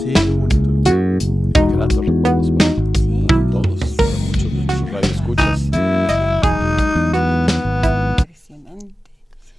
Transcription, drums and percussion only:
0, 0, Header, 1, 2, 480
1, 0, Start_track
1, 0, Tempo, 697674
1, 1071, Time_signature, 7, 3, 24, 8
1, 5675, End_track
2, 0, Start_track
2, 0, Title_t, "Drums"
2, 105, Note_on_c, 9, 38, 99
2, 105, Note_on_c, 9, 42, 76
2, 174, Note_off_c, 9, 38, 0
2, 174, Note_off_c, 9, 42, 0
2, 346, Note_on_c, 9, 42, 57
2, 349, Note_on_c, 9, 36, 69
2, 415, Note_off_c, 9, 42, 0
2, 417, Note_off_c, 9, 36, 0
2, 588, Note_on_c, 9, 42, 82
2, 657, Note_off_c, 9, 42, 0
2, 827, Note_on_c, 9, 42, 65
2, 896, Note_off_c, 9, 42, 0
2, 1066, Note_on_c, 9, 42, 82
2, 1068, Note_on_c, 9, 36, 104
2, 1135, Note_off_c, 9, 42, 0
2, 1137, Note_off_c, 9, 36, 0
2, 1308, Note_on_c, 9, 36, 64
2, 1309, Note_on_c, 9, 42, 57
2, 1377, Note_off_c, 9, 36, 0
2, 1378, Note_off_c, 9, 42, 0
2, 1549, Note_on_c, 9, 42, 54
2, 1618, Note_off_c, 9, 42, 0
2, 1788, Note_on_c, 9, 38, 95
2, 1788, Note_on_c, 9, 42, 84
2, 1857, Note_off_c, 9, 38, 0
2, 1857, Note_off_c, 9, 42, 0
2, 2027, Note_on_c, 9, 36, 64
2, 2028, Note_on_c, 9, 42, 63
2, 2096, Note_off_c, 9, 36, 0
2, 2097, Note_off_c, 9, 42, 0
2, 2266, Note_on_c, 9, 36, 103
2, 2266, Note_on_c, 9, 48, 61
2, 2335, Note_off_c, 9, 36, 0
2, 2335, Note_off_c, 9, 48, 0
2, 2503, Note_on_c, 9, 45, 86
2, 2572, Note_off_c, 9, 45, 0
2, 2625, Note_on_c, 9, 43, 79
2, 2694, Note_off_c, 9, 43, 0
2, 2745, Note_on_c, 9, 49, 82
2, 2746, Note_on_c, 9, 36, 89
2, 2814, Note_off_c, 9, 49, 0
2, 2815, Note_off_c, 9, 36, 0
2, 2984, Note_on_c, 9, 42, 49
2, 2986, Note_on_c, 9, 36, 57
2, 3052, Note_off_c, 9, 42, 0
2, 3054, Note_off_c, 9, 36, 0
2, 3226, Note_on_c, 9, 38, 27
2, 3226, Note_on_c, 9, 42, 45
2, 3295, Note_off_c, 9, 38, 0
2, 3295, Note_off_c, 9, 42, 0
2, 3460, Note_on_c, 9, 38, 84
2, 3460, Note_on_c, 9, 42, 65
2, 3529, Note_off_c, 9, 38, 0
2, 3529, Note_off_c, 9, 42, 0
2, 3704, Note_on_c, 9, 38, 29
2, 3704, Note_on_c, 9, 42, 50
2, 3705, Note_on_c, 9, 36, 57
2, 3773, Note_off_c, 9, 38, 0
2, 3773, Note_off_c, 9, 42, 0
2, 3774, Note_off_c, 9, 36, 0
2, 3943, Note_on_c, 9, 42, 70
2, 4011, Note_off_c, 9, 42, 0
2, 4187, Note_on_c, 9, 38, 29
2, 4187, Note_on_c, 9, 42, 53
2, 4255, Note_off_c, 9, 38, 0
2, 4255, Note_off_c, 9, 42, 0
2, 4427, Note_on_c, 9, 36, 94
2, 4427, Note_on_c, 9, 42, 70
2, 4496, Note_off_c, 9, 36, 0
2, 4496, Note_off_c, 9, 42, 0
2, 4668, Note_on_c, 9, 36, 64
2, 4671, Note_on_c, 9, 42, 49
2, 4737, Note_off_c, 9, 36, 0
2, 4740, Note_off_c, 9, 42, 0
2, 4912, Note_on_c, 9, 42, 48
2, 4981, Note_off_c, 9, 42, 0
2, 5147, Note_on_c, 9, 38, 84
2, 5147, Note_on_c, 9, 42, 74
2, 5216, Note_off_c, 9, 38, 0
2, 5216, Note_off_c, 9, 42, 0
2, 5389, Note_on_c, 9, 36, 56
2, 5390, Note_on_c, 9, 42, 53
2, 5458, Note_off_c, 9, 36, 0
2, 5459, Note_off_c, 9, 42, 0
2, 5629, Note_on_c, 9, 36, 92
2, 5631, Note_on_c, 9, 42, 75
2, 5675, Note_off_c, 9, 36, 0
2, 5675, Note_off_c, 9, 42, 0
2, 5675, End_track
0, 0, End_of_file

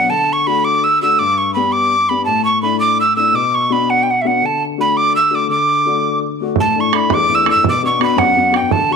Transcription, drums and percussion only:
0, 0, Header, 1, 2, 480
1, 0, Start_track
1, 0, Key_signature, 2, "major"
1, 0, Tempo, 358637
1, 147, Time_signature, 6, 3, 24, 8
1, 11983, End_track
2, 0, Start_track
2, 0, Title_t, "Bodhran"
2, 8777, Note_on_c, 9, 64, 78
2, 8911, Note_off_c, 9, 64, 0
2, 9274, Note_on_c, 9, 64, 59
2, 9408, Note_off_c, 9, 64, 0
2, 9503, Note_on_c, 9, 64, 80
2, 9637, Note_off_c, 9, 64, 0
2, 9758, Note_on_c, 9, 64, 24
2, 9891, Note_off_c, 9, 64, 0
2, 9989, Note_on_c, 9, 64, 55
2, 10112, Note_off_c, 9, 64, 0
2, 10112, Note_on_c, 9, 64, 27
2, 10232, Note_off_c, 9, 64, 0
2, 10232, Note_on_c, 9, 64, 84
2, 10365, Note_off_c, 9, 64, 0
2, 10721, Note_on_c, 9, 64, 53
2, 10855, Note_off_c, 9, 64, 0
2, 10952, Note_on_c, 9, 64, 82
2, 11086, Note_off_c, 9, 64, 0
2, 11210, Note_on_c, 9, 64, 22
2, 11344, Note_off_c, 9, 64, 0
2, 11429, Note_on_c, 9, 64, 46
2, 11544, Note_off_c, 9, 64, 0
2, 11544, Note_on_c, 9, 64, 23
2, 11662, Note_off_c, 9, 64, 0
2, 11662, Note_on_c, 9, 64, 77
2, 11796, Note_off_c, 9, 64, 0
2, 11983, End_track
0, 0, End_of_file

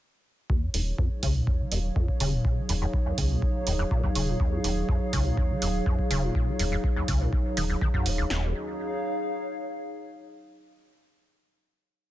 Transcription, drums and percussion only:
0, 0, Header, 1, 2, 480
1, 0, Start_track
1, 0, Key_signature, -6, "minor"
1, 0, Tempo, 487805
1, 490, Time_signature, 4, 2, 24, 8
1, 11914, End_track
2, 0, Start_track
2, 0, Title_t, "Drums"
2, 489, Note_on_c, 9, 36, 111
2, 587, Note_off_c, 9, 36, 0
2, 728, Note_on_c, 9, 46, 102
2, 826, Note_off_c, 9, 46, 0
2, 969, Note_on_c, 9, 36, 111
2, 1067, Note_off_c, 9, 36, 0
2, 1208, Note_on_c, 9, 46, 94
2, 1209, Note_on_c, 9, 36, 83
2, 1306, Note_off_c, 9, 46, 0
2, 1307, Note_off_c, 9, 36, 0
2, 1449, Note_on_c, 9, 36, 108
2, 1547, Note_off_c, 9, 36, 0
2, 1688, Note_on_c, 9, 46, 97
2, 1787, Note_off_c, 9, 46, 0
2, 1929, Note_on_c, 9, 36, 106
2, 2027, Note_off_c, 9, 36, 0
2, 2051, Note_on_c, 9, 36, 58
2, 2150, Note_off_c, 9, 36, 0
2, 2168, Note_on_c, 9, 46, 94
2, 2266, Note_off_c, 9, 46, 0
2, 2409, Note_on_c, 9, 36, 115
2, 2507, Note_off_c, 9, 36, 0
2, 2648, Note_on_c, 9, 46, 98
2, 2747, Note_off_c, 9, 46, 0
2, 2889, Note_on_c, 9, 36, 111
2, 2987, Note_off_c, 9, 36, 0
2, 3128, Note_on_c, 9, 46, 103
2, 3129, Note_on_c, 9, 36, 84
2, 3226, Note_off_c, 9, 46, 0
2, 3227, Note_off_c, 9, 36, 0
2, 3369, Note_on_c, 9, 36, 111
2, 3467, Note_off_c, 9, 36, 0
2, 3608, Note_on_c, 9, 46, 103
2, 3707, Note_off_c, 9, 46, 0
2, 3849, Note_on_c, 9, 36, 116
2, 3947, Note_off_c, 9, 36, 0
2, 3972, Note_on_c, 9, 36, 63
2, 4070, Note_off_c, 9, 36, 0
2, 4088, Note_on_c, 9, 46, 99
2, 4186, Note_off_c, 9, 46, 0
2, 4329, Note_on_c, 9, 36, 116
2, 4427, Note_off_c, 9, 36, 0
2, 4568, Note_on_c, 9, 46, 100
2, 4667, Note_off_c, 9, 46, 0
2, 4809, Note_on_c, 9, 36, 120
2, 4907, Note_off_c, 9, 36, 0
2, 5048, Note_on_c, 9, 46, 103
2, 5049, Note_on_c, 9, 36, 84
2, 5147, Note_off_c, 9, 36, 0
2, 5147, Note_off_c, 9, 46, 0
2, 5289, Note_on_c, 9, 36, 120
2, 5387, Note_off_c, 9, 36, 0
2, 5529, Note_on_c, 9, 46, 112
2, 5628, Note_off_c, 9, 46, 0
2, 5769, Note_on_c, 9, 36, 121
2, 5867, Note_off_c, 9, 36, 0
2, 5892, Note_on_c, 9, 36, 61
2, 5990, Note_off_c, 9, 36, 0
2, 6009, Note_on_c, 9, 46, 106
2, 6107, Note_off_c, 9, 46, 0
2, 6249, Note_on_c, 9, 36, 122
2, 6347, Note_off_c, 9, 36, 0
2, 6489, Note_on_c, 9, 46, 106
2, 6587, Note_off_c, 9, 46, 0
2, 6729, Note_on_c, 9, 36, 113
2, 6827, Note_off_c, 9, 36, 0
2, 6968, Note_on_c, 9, 46, 98
2, 6969, Note_on_c, 9, 36, 89
2, 7067, Note_off_c, 9, 46, 0
2, 7068, Note_off_c, 9, 36, 0
2, 7209, Note_on_c, 9, 36, 122
2, 7308, Note_off_c, 9, 36, 0
2, 7449, Note_on_c, 9, 46, 107
2, 7548, Note_off_c, 9, 46, 0
2, 7689, Note_on_c, 9, 36, 121
2, 7788, Note_off_c, 9, 36, 0
2, 7812, Note_on_c, 9, 36, 61
2, 7910, Note_off_c, 9, 36, 0
2, 7929, Note_on_c, 9, 46, 104
2, 8028, Note_off_c, 9, 46, 0
2, 8169, Note_on_c, 9, 38, 102
2, 8267, Note_off_c, 9, 38, 0
2, 11914, End_track
0, 0, End_of_file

